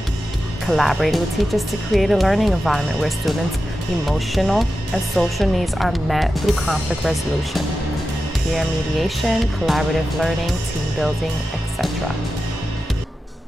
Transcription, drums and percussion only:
0.07 kick loud
0.07 crash medium
0.34 kick medium
0.34 crash medium
0.60 crash medium
0.87 crash medium
1.13 snare loud
1.13 crash medium
1.40 kick medium
1.40 crash medium
1.67 crash medium
1.94 kick medium
1.94 crash soft
2.21 kick loud
2.21 crash medium
2.47 kick medium
2.47 crash medium
2.74 crash medium
3.01 crash medium
3.27 snare loud
3.27 crash medium
3.54 kick medium
3.54 crash soft
3.81 crash medium
4.08 kick medium
4.08 crash medium
4.35 kick loud
4.35 crash medium
4.61 kick medium
4.61 crash medium
4.88 crash medium
5.15 crash medium
5.42 kick medium
5.68 kick medium
5.82 kick medium
5.95 kick medium
6.22 kick medium
6.35 snare medium
6.48 kick loud
6.48 crash loud
6.48 crash medium
7.02 crash medium
7.55 snare loud
7.55 crash medium
7.96 snare soft
8.09 crash medium
8.35 kick loud
8.35 crash loud
8.62 crash medium
9.15 crash medium
9.42 kick medium
9.68 snare loud
9.68 crash medium
10.10 snare soft
10.22 crash medium
10.48 kick loud
10.48 crash loud
10.76 crash medium
11.30 crash medium
11.83 snare loud
11.83 crash medium
12.24 snare soft
12.37 crash medium
12.90 kick loud
12.90 crash medium

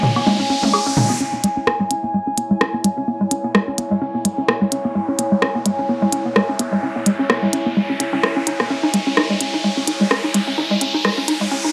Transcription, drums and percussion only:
0.03 mid tom medium
0.16 high woodblock soft
0.27 high tom soft
0.63 high tom soft
0.74 high woodblock medium
0.97 mid tom medium
0.97 high tom soft
1.44 closed hi-hat medium
1.67 cross-stick medium
1.91 closed hi-hat medium
2.38 closed hi-hat medium
2.61 cross-stick medium
2.84 closed hi-hat medium
3.31 closed hi-hat medium
3.55 cross-stick medium
3.78 closed hi-hat medium
4.25 closed hi-hat medium
4.48 cross-stick medium
4.72 closed hi-hat medium
5.19 closed hi-hat medium
5.42 cross-stick medium
5.66 closed hi-hat medium
6.12 closed hi-hat loud
6.36 cross-stick medium
6.59 closed hi-hat medium
7.06 closed hi-hat medium
7.30 cross-stick medium
7.53 closed hi-hat medium
8.00 closed hi-hat loud
8.23 cross-stick medium
8.47 closed hi-hat medium
8.60 cross-stick medium
8.94 closed hi-hat medium
9.17 cross-stick medium
9.41 closed hi-hat medium
9.88 closed hi-hat medium
10.11 cross-stick medium
10.34 closed hi-hat medium
10.81 closed hi-hat medium
11.05 cross-stick medium
11.28 closed hi-hat medium

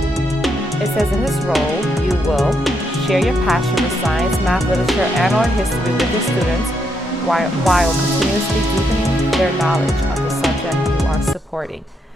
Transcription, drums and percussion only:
0.02 closed hi-hat soft
0.16 kick medium
0.16 closed hi-hat medium
0.30 closed hi-hat medium
0.44 snare loud
0.44 closed hi-hat medium
0.72 closed hi-hat medium
0.86 closed hi-hat medium
1.00 kick loud
1.00 closed hi-hat medium
1.13 closed hi-hat soft
1.27 closed hi-hat medium
1.41 closed hi-hat medium
1.55 snare loud
1.55 closed hi-hat medium
1.69 closed hi-hat soft
1.83 closed hi-hat medium
1.97 kick loud
1.97 closed hi-hat medium
2.11 kick loud
2.11 closed hi-hat medium
2.25 closed hi-hat soft
2.38 kick medium
2.38 closed hi-hat medium
2.52 closed hi-hat medium
2.66 snare loud
2.66 closed hi-hat medium
2.80 closed hi-hat soft
2.94 closed hi-hat medium
3.08 closed hi-hat medium
3.22 kick loud
3.22 closed hi-hat medium
3.36 closed hi-hat soft
3.50 closed hi-hat medium
3.63 closed hi-hat medium
3.77 snare loud
3.77 closed hi-hat medium
3.91 closed hi-hat soft
4.05 kick loud
4.05 closed hi-hat medium
4.19 closed hi-hat medium
4.33 kick loud
4.33 closed hi-hat medium
4.47 closed hi-hat soft
4.61 kick medium
4.61 closed hi-hat medium
4.75 closed hi-hat medium
4.89 snare loud
4.89 closed hi-hat medium
5.16 closed hi-hat medium
5.30 closed hi-hat medium
5.44 kick loud
5.44 closed hi-hat medium
5.58 closed hi-hat soft
5.72 closed hi-hat medium
5.86 closed hi-hat medium
6.00 snare loud
6.00 closed hi-hat medium
6.14 closed hi-hat soft
6.27 closed hi-hat medium
6.41 kick loud
6.41 closed hi-hat medium
7.39 high tom medium
7.53 mid tom medium
7.66 kick loud
7.66 closed hi-hat medium
7.66 crash loud
7.80 closed hi-hat soft
7.94 closed hi-hat medium
8.08 closed hi-hat medium
8.22 snare loud
8.22 closed hi-hat medium
8.36 closed hi-hat soft
8.50 kick loud
8.50 closed hi-hat medium
8.63 closed hi-hat medium
8.77 kick loud
8.77 closed hi-hat medium
8.91 closed hi-hat soft
9.05 kick medium
9.05 closed hi-hat medium
9.19 closed hi-hat medium
9.33 snare loud
9.33 closed hi-hat medium
9.61 closed hi-hat medium
9.75 closed hi-hat medium
9.89 kick loud
9.89 closed hi-hat medium
10.02 closed hi-hat soft
10.16 closed hi-hat medium
10.30 closed hi-hat medium
10.44 snare loud
10.44 closed hi-hat medium
10.58 closed hi-hat soft
10.72 closed hi-hat medium
10.86 kick loud
10.86 closed hi-hat medium
11.00 kick loud
11.00 closed hi-hat medium
11.14 closed hi-hat soft
11.27 kick medium
11.27 closed hi-hat medium

